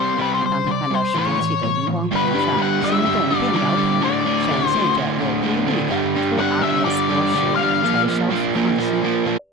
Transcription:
Already playing: overdriven electric guitar C3 G3 C4, lead electric guitar C5
0.18 overdriven electric guitar C3 G3 C4, lead electric guitar B4
0.34 lead electric guitar C5
0.42 overdriven electric guitar C3 G3, lead electric guitar C5
0.67 overdriven electric guitar C3 G3
0.71 lead electric guitar D5
0.91 overdriven electric guitar C3 G3, lead electric guitar C5
1.15 overdriven electric guitar A2 E3 A3, lead electric guitar C#5
1.39 overdriven electric guitar A2 E3
1.62 overdriven electric guitar A2 E3
1.87 overdriven electric guitar A2 E3
2.11 overdriven electric guitar G2 D3 G3
2.16 lead electric guitar B4
2.34 overdriven electric guitar G2 D3 G3
2.57 overdriven electric guitar G2 D3 G3
2.62 lead electric guitar F#5
2.81 overdriven electric guitar G2 D3 G3, lead electric guitar E5
3.05 overdriven electric guitar G2 D3 G3
3.30 overdriven electric guitar G2 D3 G3
3.38 lead electric guitar D5
3.53 overdriven electric guitar G2 D3 G3, lead electric guitar D5
3.77 overdriven electric guitar G2 D3 G3
4.01 overdriven electric guitar D2 A2 D3, lead electric guitar D5
4.25 overdriven electric guitar D2 A2 D3
4.50 overdriven electric guitar D2 A2 D3
4.68 lead electric guitar C5
4.74 overdriven electric guitar D2 A2 D3
4.96 overdriven electric guitar D2 A2 D3
5.20 overdriven electric guitar D2 A2 D3
5.42 overdriven electric guitar D2 A2 D3
5.67 overdriven electric guitar D2 A2 D3
5.89 overdriven electric guitar G2 D3 G3
6.14 overdriven electric guitar G2 D3 G3
6.37 overdriven electric guitar G2 D3 G3, lead electric guitar F#5
6.61 overdriven electric guitar G2 D3 G3, lead electric guitar E5
6.85 overdriven electric guitar G2 D3 G3, lead electric guitar D5
7.08 overdriven electric guitar G2 D3 G3
7.34 overdriven electric guitar G2 D3 G3
7.56 overdriven electric guitar G2 D3 G3, lead electric guitar F5
7.83 overdriven electric guitar A#2 F3 A#3
8.07 overdriven electric guitar A#2 F3 A#3
8.30 overdriven electric guitar A#2 F3 A#3
8.55 overdriven electric guitar A#2 F3 A#3
8.78 overdriven electric guitar A#2 F3 A#3
9.03 overdriven electric guitar A#2 F3 A#3
9.25 overdriven electric guitar A#2 F3 A#3

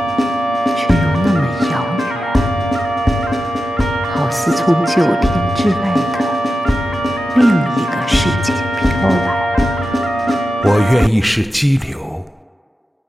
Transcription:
Already playing: bagpipes A#2 A#3 D5
0.07 snare
0.18 snare
0.30 snare
0.54 snare
0.66 snare
0.89 bagpipes A#4, concert bass drum, snare
1.14 bagpipes D5, snare
1.26 snare
1.35 bagpipes D#5 F5
1.51 snare
1.60 bagpipes D5 F5, snare
1.98 bagpipes C5, snare
2.11 bagpipes A#4
2.16 bagpipes G#4
2.22 bagpipes A#4
2.35 bagpipes D5, concert bass drum, snare
2.59 snare
2.71 snare
2.75 bagpipes D#5 F5
2.85 bagpipes D5
2.96 snare
3.07 concert bass drum, snare
3.20 bagpipes F5, snare
3.27 bagpipes C5
3.32 bagpipes D5, snare
3.43 snare
3.55 snare
3.77 bagpipes A#4 F5, concert bass drum, snare
4.03 bagpipes D5, snare
4.15 snare
4.29 bagpipes D#5
4.39 snare
4.48 bagpipes F5, snare
4.52 bagpipes D5
4.84 bagpipes C5 F5, snare
4.97 bagpipes A#4 D5
5.23 bagpipes D5, concert bass drum, snare
5.48 snare
5.59 snare
5.66 bagpipes D#5
5.72 bagpipes D5
5.83 snare
5.96 snare
6.08 snare
6.15 bagpipes C5
6.20 bagpipes D5, snare
6.33 snare
6.45 snare
6.65 bagpipes F5, concert bass drum, snare
6.69 bagpipes A#4
6.92 bagpipes D5, snare
7.04 snare
7.17 bagpipes D#5
7.29 snare
7.38 bagpipes F5 G5, snare
7.66 bagpipes D5
7.77 snare
7.88 bagpipes C5
8.01 bagpipes C5 D5, snare
8.12 bagpipes A#4, concert bass drum, snare
8.37 snare
8.48 snare
8.73 snare
8.84 concert bass drum, snare
8.97 snare
9.09 snare
9.21 snare
9.55 bagpipes A#4 C5, concert bass drum, snare
9.78 bagpipes D5 F5
9.82 snare
9.94 snare
10.03 bagpipes D#5 F5
10.18 snare
10.28 bagpipes D5 F5, snare
10.63 bagpipes C5 F5, snare
10.75 bagpipes D5
10.79 bagpipes A#4
11.00 bagpipes D5 F5, concert bass drum, snare

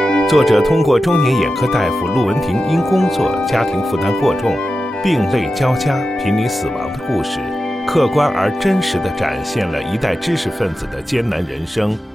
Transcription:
Already playing: bassoon G2, oboe B4, clarinet F#5
0.08 french horn D4, clarinet G5, flute B5
0.34 french horn A4
0.84 french horn G4
1.07 bassoon G2, french horn D4, clarinet G4, oboe B4, flute D6
1.31 french horn B3, clarinet B4, oboe D5, flute C6
1.56 bassoon G2, french horn D4, clarinet G4, oboe B4, flute B5
1.68 flute D6
1.79 french horn B3, clarinet B4, oboe D5, flute C6
2.02 bassoon G2, french horn D4, clarinet G4, oboe B4, flute B5
2.26 french horn B3, clarinet B4, oboe D5, flute A5
2.51 bassoon G2, french horn D#4, clarinet G4, oboe C5, flute G5
2.77 french horn C4, clarinet D#4, oboe D#5
3.01 bassoon G2, french horn D#4, clarinet G4, oboe C5
3.24 french horn C4, clarinet D#4, oboe D#5
3.49 bassoon G2, french horn D#4, clarinet G4, oboe C5
3.73 french horn C4, clarinet D#4, oboe D#5
3.95 bassoon G2, french horn D4, clarinet G4, oboe B4, flute B5
4.20 french horn B3, clarinet B4, oboe D5, flute A5
4.43 bassoon G2, french horn D4, clarinet G4, oboe B4, flute G5
4.57 flute C6
4.68 french horn B3, clarinet B4, oboe D5, flute B5
4.92 bassoon G2, french horn D4, clarinet G4, oboe B4, flute A5
5.17 french horn B3, clarinet B4, oboe D5, flute G5
5.41 bassoon G2, french horn D4, clarinet A4, oboe C5, flute F#5
5.65 french horn C4, clarinet F#4, oboe D5
5.92 bassoon G2, french horn D4, clarinet A4, oboe C5
6.17 french horn C4, clarinet F#4, oboe D5
6.43 bassoon G2, french horn D4, clarinet A4, oboe C5
6.70 french horn C4, clarinet F#4, oboe D5
6.97 bassoon G2, french horn B3, clarinet G4, oboe D5, flute G5

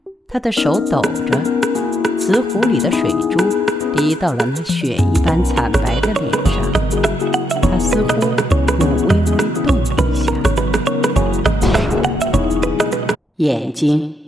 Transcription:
0.57 tine electric piano B3 C#4 D#4 A#4, shaker
0.74 shaker
0.86 shaker
1.03 tine electric piano B3 C#4 D#4 A#4, cross-stick, shaker
1.15 shaker
1.33 cross-stick, shaker
1.45 tine electric piano B3 C#4 D#4 A#4, shaker
1.63 cross-stick, shaker
1.74 tine electric piano A#3 E4 F#4 G#4, shaker
1.93 shaker
2.05 cross-stick, shaker
2.21 shaker
2.33 cross-stick, shaker
2.50 shaker
2.63 tine electric piano A#3 E4 F#4 G#4, cross-stick, shaker
2.80 shaker
2.92 tine electric piano B3 D#4 E4 G#4, shaker
3.09 shaker
3.22 shaker
3.39 tine electric piano B3 D#4 E4 G#4, cross-stick, shaker
3.51 shaker
3.68 cross-stick, shaker
3.80 tine electric piano B3 C#4 E4 G#4, shaker
3.98 cross-stick, shaker
4.10 shaker
4.28 shaker
4.40 cross-stick, shaker
4.56 shaker
4.69 high tom, shaker
4.85 shaker
4.98 tine electric piano B3 C#4 E4 G#4, mid tom, shaker
5.15 floor tom, shaker
5.27 log drum bass B1, ambient pad C#3 F#3 B3 D#4 A#4, tine electric piano B3 C#4 D#4 A#4, clean electric guitar B4, low conga, shaker
5.45 shaker
5.57 clean electric guitar A#4, high bongo, shaker
5.74 log drum bass G#1, clean electric guitar C#5, cross-stick, shaker
5.86 clean electric guitar B4, high bongo, shaker
6.03 cross-stick, low bongo, shaker
6.16 tine electric piano B3 C#4 D#4 A#4, clean electric guitar C#5, shaker
6.33 clean electric guitar B4, cross-stick, low bongo, shaker
6.45 log drum bass F#1, ambient pad G#3 F#4, tine electric piano A#3 E4 F#4 G#4, clean electric guitar C#5, low conga, shaker
6.63 shaker
6.75 log drum bass G#1, clean electric guitar D#5, cross-stick, low bongo, low conga, shaker
6.91 tine electric piano A#3 E4 F#4 G#4, shaker
7.04 clean electric guitar E5, cross-stick, high bongo, low bongo, shaker
7.20 tine electric piano A#3 E4 F#4 G#4, shaker
7.33 clean electric guitar F#5, shaker
7.50 clean electric guitar E5, shaker
7.62 log drum bass E1, ambient pad B2 E3 D#5, tine electric piano B3 D#4 E4 G#4, clean electric guitar C#5, low conga, shaker
7.80 shaker
7.92 clean electric guitar B4, high bongo, shaker
8.09 clean electric guitar D#5, cross-stick, shaker
8.21 clean electric guitar B4, high bongo, shaker
8.38 cross-stick, low bongo, shaker
8.51 log drum bass C#2, ambient pad C#3 E3 B3, tine electric piano B3 C#4 E4 G#4, clean electric guitar C#5, shaker
8.68 clean electric guitar B4, cross-stick, low bongo, shaker
8.80 tine electric piano B3 C#4 E4 G#4, clean electric guitar C#5, low conga, shaker
8.98 shaker
9.10 log drum bass E2, clean electric guitar D#5, cross-stick, low bongo, low conga, shaker
9.26 tine electric piano B3 C#4 E4 G#4, shaker
9.39 cross-stick, high bongo, low bongo, shaker
9.55 tine electric piano B3 C#4 E4 G#4, shaker
9.69 log drum bass A#1, clean electric guitar C#5, shaker
9.86 shaker
9.98 log drum bass B1, ambient pad F#3 B3 D#4 A#4, tine electric piano B3 C#4 D#4 A#4, clean electric guitar B4, low conga, shaker
10.15 shaker
10.27 clean electric guitar A#4, high bongo, shaker
10.44 log drum bass G#1, clean electric guitar C#5, cross-stick, shaker
10.56 clean electric guitar B4, high bongo, shaker
10.74 cross-stick, low bongo, shaker
10.86 tine electric piano B3 C#4 D#4 A#4, clean electric guitar C#5, shaker
11.04 clean electric guitar B4, cross-stick, low bongo, shaker
11.15 log drum bass F#1, ambient pad F#3 G#3 A#3 F#4, tine electric piano A#3 E4 F#4 G#4, clean electric guitar C#5, low conga, shaker
11.33 shaker
11.45 log drum bass G#1, clean electric guitar D#5, cross-stick, low bongo, low conga, shaker
11.62 tine electric piano A#3 E4 F#4 G#4, shaker
11.74 clean electric guitar E5, cross-stick, high bongo, low bongo, shaker
11.91 tine electric piano A#3 E4 F#4 G#4, shaker
12.04 clean electric guitar F#5, shaker
12.21 clean electric guitar E5, shaker
12.33 log drum bass E1, ambient pad B2 E3 D#5, tine electric piano B3 D#4 E4 G#4, clean electric guitar C#5, low conga, shaker
12.51 shaker
12.63 clean electric guitar B4, high bongo, shaker
12.80 clean electric guitar D#5, cross-stick, shaker
12.92 clean electric guitar B4, high bongo, shaker
13.09 cross-stick, low bongo, shaker

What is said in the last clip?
他的手抖着，瓷壶里的水珠滴到了那雪一般惨白的脸上，他似乎又微微动了一下。眼睛，